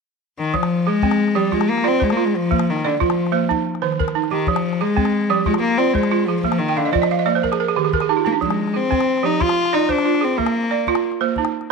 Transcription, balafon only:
0.54 F3
0.87 G#4
1.03 C4
1.35 F3 G4
1.52 F4
1.84 F4 D5
2.00 C5
2.17 F4
2.51 A#3
2.85 D5
3.00 F4
3.32 A#3 C5
3.49 D#4
3.82 D#3 C5
4.00 A#4
4.15 D#4
4.31 G4
4.48 F3
4.81 G#4
4.97 C4
5.30 F3 G4
5.46 F4
5.79 F4 D5
5.95 C5
6.12 F4
6.28 G#4
6.44 A#3
6.68 G5
6.77 F5
6.85 D#5
6.93 F4 D5
7.02 D#5
7.11 F5
7.19 D#5
7.26 A#3 D5
7.35 C5
7.43 A#4
7.52 G#4
7.60 A#4
7.68 G#4
7.76 D#3 G4
7.85 G#4
7.94 A#4
8.02 G#4
8.09 D#4 G4
8.17 F4
8.25 D#4
8.32 D4
8.41 F3
8.74 G#4
8.91 C4
9.23 F3 G4
9.40 F4
9.73 F4 D5
9.89 C5
10.05 F4
10.21 G#4
10.38 A#3
10.71 D5
10.88 F4
11.21 A#3 C5
11.38 D#4

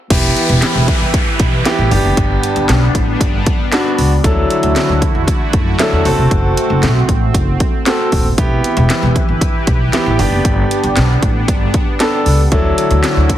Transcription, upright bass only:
0.10 E1
0.49 E1
0.75 E1
1.01 G1
1.40 B1
1.79 A1
1.92 G1
2.04 F#1
2.17 G1
2.56 G1
2.69 B1
2.95 A1
3.21 G1
3.98 C#2
4.24 D2
4.63 D2
4.89 D2
5.15 E2
5.53 F#2
5.92 E2
6.05 F#1
6.18 F1
6.31 F#1
6.70 F#1
6.83 B1
7.09 A1
7.34 F#1
8.12 D#1
8.38 E1
8.77 E1
9.03 E1
9.29 G1
9.67 B1
10.06 A1
10.19 G1
10.32 F#1
10.45 G1
10.84 G1
10.97 B1
11.22 A1
11.48 G1
12.26 C#2
12.52 D2
12.91 D2
13.17 D2

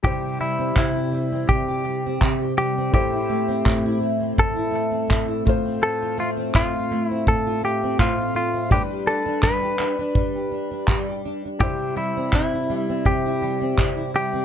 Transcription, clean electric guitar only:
0.05 G4
0.41 E4
0.78 E4
1.49 G4
2.58 G4
2.94 G4
4.39 A4
5.83 A4
6.20 F4
6.56 F4
7.07 E4
7.28 A4
7.65 G4
8.00 F4
8.36 F4
8.72 G4
9.07 A4
9.44 B4
11.61 G4
11.97 E4
12.35 E4
13.06 G4
14.16 G4

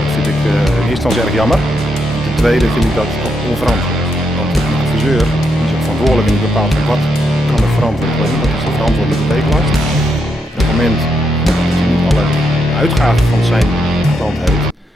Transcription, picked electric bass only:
Already playing: D1
0.67 A#1
0.88 D1
1.10 D#1
1.52 D1
2.39 D#1
2.60 D1
2.82 D1
3.69 F1
4.55 D1
5.20 D#1
6.07 G#1
6.71 D1
7.58 A#1
7.80 D1
8.01 D#1
8.44 D1
9.31 D#1
9.52 D1
9.74 D1
9.96 D1
10.60 D#1
11.47 F1
12.11 D1
12.97 A#1
13.61 F1
14.05 D1
14.47 D1

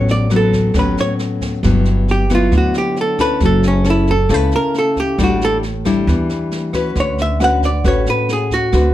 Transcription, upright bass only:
Already playing: A1
0.75 A1
1.63 G1
2.52 D2
3.41 F#1
4.30 C#2
5.18 A1
6.08 E2
6.95 D2
7.84 A1
8.73 D2

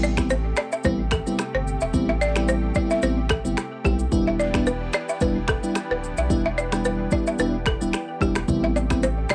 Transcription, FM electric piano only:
Already playing: G3 B3 C4 E4
0.18 G3 B3 C4 E4
0.84 G3 B3 C4 E4
1.27 G3 B3 C4 E4
1.93 G3 B3 C4 E4
2.36 G3 B3 C4 E4
2.76 G3 B3 C4 E4
3.03 G3 B3 C4 E4
3.45 G3 B3 C4 E4
3.84 G3 B3 C4 E4
4.12 G3 B3 D4 E4
4.54 G3 B3 D4 E4
5.21 G3 B3 D4 E4
5.63 G3 B3 D4 E4
6.30 G3 B3 D4 E4
6.72 G3 B3 D4 E4
7.12 G3 B3 D4 E4
7.39 G3 B3 D4 E4
7.81 G3 B3 D4 E4
8.21 G3 B3 D4 E4
8.48 G3 B3 C4 E4
8.90 G3 B3 C4 E4

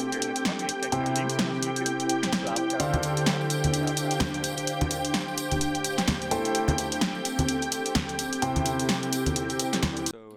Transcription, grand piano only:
Already playing: A3 E4 A4 C5 G5
0.92 C3 E4 G4 C5 G5
2.80 D3 D4 A4 C5 F5
6.31 A3 E4 A4 C5 G5
8.42 C3 E4 G4 C5 G5

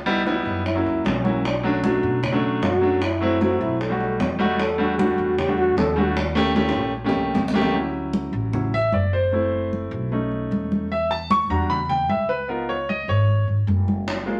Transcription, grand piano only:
0.06 G3 B3 D#4 E4
0.26 G3 B3 D#4 E4
0.75 F#3 A#3 C#4 E4
1.24 F#3 A#3 C#4 E4
1.63 F#3 A3 C#4 D4
1.83 F#3 A3 C#4 D4
2.32 F#3 A3 C#4 D4
2.81 F#3 A3 C#4 D4
3.21 F#3 A3 C4 E4
3.40 F#3 A3 C4 E4
3.90 G3 A3 D#4 F#4
4.39 G3 A3 D#4 F#4
4.78 G3 A3 D4 F#4
4.98 G3 A3 D4 F#4
5.47 G3 A3 D4 F#4
5.96 G3 A3 D4 F#4
6.35 A3 A#3 C#4 G4
6.55 A3 A#3 C#4 G4
7.04 A3 A#3 C#4 G4
7.54 A3 A#3 C#4 G4
7.74 F#3 C#4 E4
8.54 F#3 C#4 E4
8.74 E5
8.94 D5
9.13 C5
9.32 A3 C4 E4
10.12 A3 C#4 D#4
10.92 E5
11.11 A5
11.31 C#6
11.50 G3 D4 F#4 A#5
11.70 B5
11.89 G5
12.10 E5
12.29 B4
12.48 B3 D#4 F4 A#4
12.69 C#5
12.89 D#5
13.09 C#5
14.26 G#3 A#3 F4

